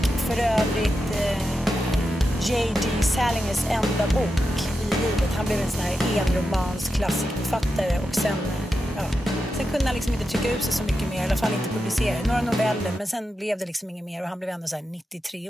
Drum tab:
HH |o-o-o-o-o-o-o-o-|o-o-o-o-o-o-o-o-|o-o-o-o-o-o-o-o-|o-o-o-o-o-o-o-o-|
SD |----o-------o---|----o-------o---|----o-------o---|----o-------o---|
BD |o-----o-------o-|o-----o-------o-|o-----o-------o-|o--o----o-o-----|

HH |o-o-o-o-o-o-o-o-|o-o-o-o-o-o-o-o-|
SD |----o-------o---|----o-------o---|
BD |o--o----o-o-----|o--o----o-o-----|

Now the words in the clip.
för övrigt uh, J.D. Salingers enda bok i livet. Han blev en sån här enromans klassikerförfattare och sen, ja, sen kunde han liksom inte trycka ut sig så mycket mer, i alla fall inte publicera. Några noveller, men sen blev det liksom inget mer och han blev ändå så 93